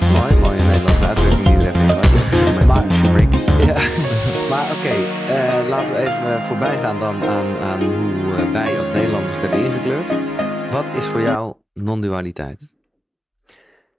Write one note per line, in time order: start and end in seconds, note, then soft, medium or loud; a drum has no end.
0.00 0.20 F2 loud
0.00 3.73 G#3 medium
0.00 3.73 C4 medium
0.00 1.15 F4 medium
0.00 muted clean electric guitar stroke medium
0.00 open hi-hat medium
0.00 shaker soft
0.16 0.25 D#4 medium
0.16 closed hi-hat medium
0.16 shaker medium
0.30 0.49 F1 loud
0.30 0.66 D#4 loud
0.30 0.66 F4 medium
0.30 0.67 G#4 medium
0.30 0.67 D#5 loud
0.30 kick loud
0.30 shaker medium
0.45 0.54 D#4 medium
0.45 closed hi-hat medium
0.45 shaker medium
0.59 0.78 F2 loud
0.59 muted clean electric guitar stroke soft
0.59 open hi-hat medium
0.59 shaker medium
0.74 0.83 C4 medium
0.74 closed hi-hat medium
0.74 shaker medium
0.88 1.07 D#1 loud
0.88 1.06 D#4 medium
0.88 1.06 F4 medium
0.88 1.06 G#4 medium
0.88 1.29 D#5 medium
0.88 1.06 D#5 medium
0.88 kick loud
0.88 snare medium
0.88 clap loud
0.88 shaker medium
1.03 1.11 C4 medium
1.03 closed hi-hat medium
1.03 shaker medium
1.17 1.36 E1 loud
1.17 1.35 D#4 medium
1.17 3.74 D#4 loud
1.17 1.35 F4 medium
1.17 1.35 G#4 medium
1.17 1.35 C5 medium
1.17 muted clean electric guitar stroke soft
1.17 clap medium
1.17 open hi-hat medium
1.17 shaker soft
1.32 1.40 A#3 medium
1.32 closed hi-hat medium
1.32 shaker medium
1.46 1.65 F1 loud
1.46 1.99 D#4 medium
1.46 2.00 F4 medium
1.46 1.55 F4 medium
1.46 2.00 G#4 medium
1.46 2.00 C5 medium
1.46 1.57 F5 loud
1.46 kick loud
1.46 shaker medium
1.60 closed hi-hat medium
1.60 shaker medium
1.75 1.94 F2 medium
1.75 muted clean electric guitar stroke soft
1.75 open hi-hat medium
1.75 shaker medium
1.89 1.98 C4 medium
1.89 2.30 D#5 medium
1.89 closed hi-hat medium
1.89 shaker medium
2.04 2.22 C2 loud
2.04 kick loud
2.04 snare loud
2.04 clap loud
2.04 shaker medium
2.18 2.27 C4 medium
2.18 closed hi-hat medium
2.18 shaker medium
2.32 2.51 F2 loud
2.32 2.95 D#4 medium
2.32 2.95 F4 medium
2.32 2.95 G#4 medium
2.32 2.95 C5 loud
2.32 muted clean electric guitar stroke soft
2.32 open hi-hat medium
2.32 shaker medium
2.47 2.56 D#4 medium
2.47 closed hi-hat medium
2.47 shaker medium
2.61 2.80 F1 loud
2.61 kick loud
2.61 shaker medium
2.76 2.85 D#4 medium
2.76 closed hi-hat medium
2.76 shaker medium
2.90 3.21 F2 loud
2.90 muted clean electric guitar stroke soft
2.90 open hi-hat medium
2.90 shaker medium
3.05 3.13 C4 medium
3.05 closed hi-hat medium
3.05 shaker medium
3.19 3.38 C#2 loud
3.19 kick loud
3.19 high tom medium
3.19 shaker medium
3.33 3.42 C4 medium
3.33 3.60 D#4 loud
3.33 3.60 F4 medium
3.33 3.60 G#4 medium
3.33 3.60 C5 loud
3.33 closed hi-hat medium
3.33 shaker medium
3.48 3.67 D2 loud
3.48 muted clean electric guitar stroke soft
3.48 mid tom loud
3.48 open hi-hat medium
3.48 shaker soft
3.62 3.71 A#3 medium
3.62 closed hi-hat medium
3.62 floor tom loud
3.62 shaker medium
3.77 11.35 D#3 medium
3.77 5.77 F#3 medium
3.77 5.77 A#3 medium
3.77 4.12 D#4 loud
3.77 4.13 F#4 medium
3.77 5.77 F#4 medium
3.77 4.13 A#4 loud
3.77 downlifter medium
4.04 4.94 C#5 medium
4.34 4.70 D#4 medium
4.34 4.70 F#4 medium
4.34 4.70 A#4 medium
4.91 5.28 D#4 medium
4.91 5.28 F#4 medium
4.91 5.28 A#4 medium
4.91 5.47 D#5 medium
5.48 5.77 D#4 medium
5.48 5.79 F#4 medium
5.48 5.79 A#4 medium
5.48 5.76 D#5 medium
5.77 11.35 G#3 medium
5.77 8.36 C4 medium
5.77 6.48 D#4 medium
5.77 11.35 F4 medium
5.77 6.48 F4 medium
5.77 6.48 G#4 medium
5.77 6.08 D#5 medium
6.06 6.66 F5 loud
6.64 7.01 D#4 medium
6.64 7.01 F4 medium
6.64 7.01 A#4 medium
6.64 7.18 D#5 medium
7.22 7.59 D#4 medium
7.22 7.59 F4 medium
7.22 7.59 A#4 medium
7.22 7.76 C5 medium
7.80 8.16 D#4 medium
7.80 8.16 F4 medium
7.80 8.17 G#4 medium
8.38 10.38 F2 medium
8.38 8.74 F3 loud
8.38 8.74 C#4 medium
8.38 10.38 C#4 medium
8.38 8.74 D#4 medium
8.38 8.74 F4 loud
8.66 9.56 C#5 loud
8.96 9.32 F3 medium
8.96 9.32 C#4 medium
8.96 9.32 D#4 medium
8.96 9.32 F4 medium
9.53 9.89 F3 medium
9.53 9.89 C#4 medium
9.53 9.90 D#4 medium
9.53 9.90 F4 medium
9.53 10.08 D#5 loud
10.10 10.40 F3 medium
10.10 10.40 C#4 medium
10.10 10.40 D#4 medium
10.10 10.40 G#4 medium
10.10 10.17 D#5 medium
10.39 11.09 G#3 medium
10.39 11.10 C4 medium
10.39 11.35 C4 medium
10.39 11.10 F4 medium
10.39 10.93 D#5 loud
10.96 11.35 G#4 medium
11.27 11.35 G#3 medium
11.27 11.35 C4 medium
11.27 11.35 G#4 medium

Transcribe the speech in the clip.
Mooi, mooie Nederlandse uitdrukking die er even ingooit. Mijn wooden shoe breaks. Ja, maar oké, okay, uh, laten we even voorbij gaan dan aan, aan hoe uh, wij als Nederlanders het hebben ingekleurd. Wat is voor jou non-dualiteit?